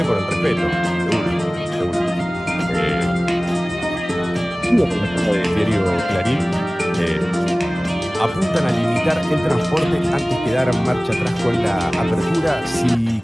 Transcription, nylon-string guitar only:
X:1
M:4/4
L:1/16
Q:"Swing 16ths" 1/4=111
K:Fmix
V:1 name="Nylon-string guitar"
A z3 F F E z E z A z3 F F | E z E z A z3 F F E z E z A z | z2 F F D z D z A z c c c z c z | E z A z3 F F E z E z A z3 |
F F E z E z A z3 F F E z E z | A z3 F F E z E z A z3 F F |]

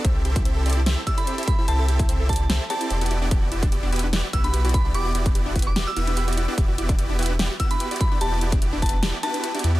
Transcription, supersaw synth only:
X:1
M:4/4
L:1/16
Q:"Swing 16ths" 1/4=147
K:Em
V:1 name="Supersaw synth"
[CEGAe]2 [CEGAe]2 [CEGAe]2 [CEGAd] z [CEGAe] z [EGd]3 [CEGAe]2 [CEGAe] | [CEGAe]2 [CEGAe]2 [CEGAe]2 [CEGAd] z [CEGAe] z [CEGAd]3 [B,EFGd]2 [B,EFGd] | [FGd]2 [B,EFGd]2 [B,EFGd]2 [B,EFGB] z [B,EFGd] z [B,EFGB]3 [B,EFGd]2 [B,EFGd] | [B,EFGd]2 [B,EFGd]2 [B,EFGd]2 [B,FGB] z [B,EFGd] z [B,EFGB]3 [B,EFGd]2 [B,EFGd] |
[B,EFGd]2 [B,EFGd]2 [B,EFGd]2 [B,EFGB] z [B,EFGd] z [B,EFGB]3 [B,EFGd]2 [B,EFGd] | [B,EFGd]2 [B,EFGd]2 [B,EFGd]2 [B,EFGB] z [B,EFGd] z [B,EFGB]3 [B,EFGd]2 [B,EFGd] |]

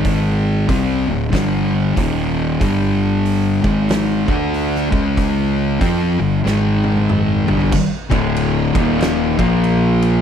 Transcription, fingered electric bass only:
X:1
M:4/4
L:1/8
Q:"Swing" 1/4=94
K:Gdor
V:1 name="Fingered electric bass" clef=bass
^G,,,2 C,, D,,, =G,,,2 _E,,,2 | G,,,3 ^G,,,2 D,,2 ^C,,- | ^C,,2 F,, G,,, ^G,,,3 =G,,, | z D,,,2 _E,,,2 B,,,3 |]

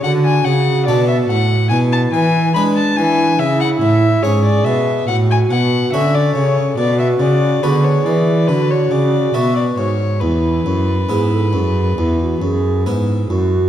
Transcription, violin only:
X:1
M:4/4
L:1/16
Q:1/4=70
K:Emix
V:1 name="Violin"
f g f2 d e f2 g a g2 b a g2 | e f e2 c d e2 f g f2 e d c2 | d e d2 B c d2 B c d2 e d c2 | B12 z4 |]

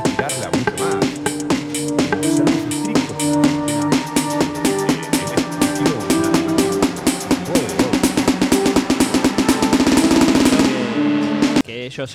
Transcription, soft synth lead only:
X:1
M:4/4
L:1/16
Q:"Swing 16ths" 1/4=124
K:Bblyd
V:1 name="Soft synth lead"
z6 G z8 z | z2 E3 z4 z D6 | z6 G z8 z | z2 E3 E G G z8 |
z6 G z8 z | z2 E3 z4 z D6 |]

